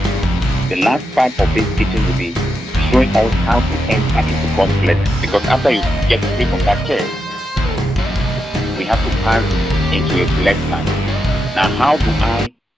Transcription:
Already playing: G1 G2
0.04 snare, crash
0.23 F1 F2, kick, crash
0.40 C1 C2, kick, crash
0.62 crash
0.81 snare, crash
1.00 crash
1.11 snare
1.20 crash
1.39 D#1 D#2, kick, crash
1.57 C1 C2, snare, crash
1.77 F#1 F#2, kick, crash
1.96 C1 C2, kick, crash
2.16 muted fingered electric bass stroke, muted distorted electric guitar stroke, muted overdriven electric guitar stroke, crash
2.35 C1 C2, snare, crash
2.55 crash
2.66 snare
2.74 D#1 D#2, kick, crash
2.93 G1 G2, kick, crash
3.14 snare, crash
3.32 F1 F2, kick, crash
3.52 D#1 D#2, kick, crash
3.72 crash
3.90 C1 C2, snare, crash
4.10 D#1 D#2, kick, crash
4.21 snare
4.28 crash
4.48 crash
4.67 G1 G2, snare
4.87 floor tom
5.05 C1 C2, kick, crash
5.25 D#4 C5, muted fingered electric bass stroke, muted overdriven electric guitar stroke, muted distorted electric guitar stroke
5.43 C1 C2, snare, open hi-hat
5.47 G4 D#5
5.66 C5 F5
5.74 snare
5.82 D#1 D#2 D#5, kick, open hi-hat
6.02 G1 G2, kick
6.22 D#5, snare, open hi-hat
6.40 F1 F2 A#4, kick
6.59 C1 C2 D#5, kick, open hi-hat
6.85 A#4
6.98 C5, snare, open hi-hat
7.30 snare
7.38 open hi-hat
7.56 D#1 D#2, kick
7.77 C1 C2, snare, open hi-hat
7.96 F#1 F#2 G4 D#5, kick
8.16 C1 C2 G4, kick, open hi-hat
8.20 D#5
8.35 G4 D#5, muted fingered electric bass stroke, muted distorted electric guitar stroke, muted overdriven electric guitar stroke
8.54 C1 C2, snare, open hi-hat
8.58 D#4 C5
8.76 D#4 C5
8.93 D#1 D#2 D#4 C5, kick, open hi-hat
9.12 G1 G2 G4, kick
9.16 A#4
9.31 G4, snare, open hi-hat
9.36 A#4
9.51 F1 F2 G4 A#4, kick
9.70 D#1 D#2 G4, kick, open hi-hat
10.08 C1 C2, snare, open hi-hat
10.28 D#1 D#2, kick
10.48 open hi-hat
10.59 snare
10.85 G1 G2, snare, open hi-hat
11.08 G4 D#5
11.24 C1 C2, kick, open hi-hat
11.28 G4 D#5
11.44 G4 D#5, muted distorted electric guitar stroke, muted overdriven electric guitar stroke, muted fingered electric bass stroke
11.63 C1 C2 D#4 C5, snare, open hi-hat
11.83 D#4 C5
11.93 snare
12.00 D#1 D#2 D#4, kick, open hi-hat
12.04 C5
12.20 G1 G2 G4, kick
12.24 A#4
12.38 G4 A#4, snare, open hi-hat

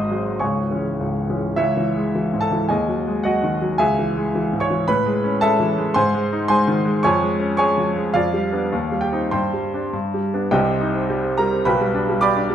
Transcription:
Already playing: G#1 G#2 D#5 C6 D#6
0.11 F#3 G#3 C4
0.39 C#1 C#2 C#5 G#5 C#6
0.71 E3 G#3 C#4
1.00 C#1 C#2
1.29 E3 G#3 C#4
1.56 C#2 E4 C#5 E5
1.77 E3
1.96 G#3
2.15 E3
2.34 G#2
2.41 A4 A5
2.52 E3
2.69 D#2 G#4 D#5 G#5
2.88 F#3
3.07 G#3
3.23 F#3 F#4 D#5 F#5
3.43 D#3
3.62 F#3
3.78 C#2 G#4 E5 G#5
3.99 E3
4.17 G#3
4.35 E3
4.53 G#2
4.60 C#5 C#6
4.70 E3
4.88 A2 B4 B5
5.06 G#3
5.24 C#4
5.41 G#3 A4 E5 A5
5.60 E3
5.78 G#3
5.94 G#2 C5 G#5 C6
6.14 G#3
6.33 D#4
6.48 G#3 C5 G#5 C6
6.67 D#3
6.85 G#3
7.03 F2 C#5 G#5 C#6
7.22 G#3
7.40 C#4
7.57 G#3 C#5 G#5 C#6
7.78 F3
7.96 G#3
8.14 F2 F4 D5 F5
8.33 G3
8.53 B3 D4
8.72 D#2
8.91 G3
9.01 G4 G5
9.12 C4 D#4
9.31 G2 C5 G5 C6
9.53 G3
9.74 C4 D4
9.93 G2
10.14 G3
10.34 B3 D4
10.51 C2 C3 G4 D#5 G5
10.66 C4
10.81 D#4
10.95 C4
11.10 G3
11.24 C4
11.38 G3 A#4 A#5
11.52 C4
11.65 B1 B2 B4 G5 B5
11.81 G3
11.94 D4
12.09 G3
12.21 G4 D5 B5 D6
12.37 D4
12.50 G3

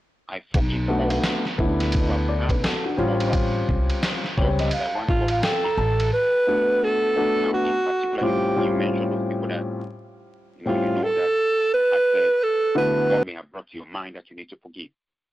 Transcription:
0.54 B1, kick, ride
0.88 A3 B3 D4 F#4
1.10 ride
1.24 snare, hi-hat pedal, ride
1.45 snare
1.58 D2 A3 B3 C#4 E4, kick
1.65 D4
1.80 snare, ride
1.92 kick, ride
2.29 B4 D5
2.49 B1 B4, kick, ride
2.64 F#4 A4, snare, hi-hat pedal, ride
2.85 D4 F#4
2.97 A1 G3 C4 C#4 F4
3.20 ride
3.33 kick, ride
3.69 C2, kick
3.90 ride
4.03 snare, hi-hat pedal, ride
4.24 snare
4.37 C#2 G3 C4 C#4 G4 C#5, kick
4.59 D#5, snare, ride
4.71 F5, ride
4.95 A5
5.09 A1 F4, kick
5.28 F5, ride
5.42 A4 G5, snare, hi-hat pedal, ride
5.64 A#5
5.77 A1 A5
6.00 ride
6.13 B4
6.47 A3 B3 D4 F#4
6.84 A4
7.16 A3 B3 D4 F#4
7.54 F#4
8.18 A2 G3 F#4
8.22 C4 C#4 F4 G4
8.56 A2 G3 C4 C#4 F4
10.65 A2 G3 C4 C#4 F4 G4
11.04 A4
11.74 B4
12.43 A4
12.75 D3 A3 B3 E4 F#4 B4

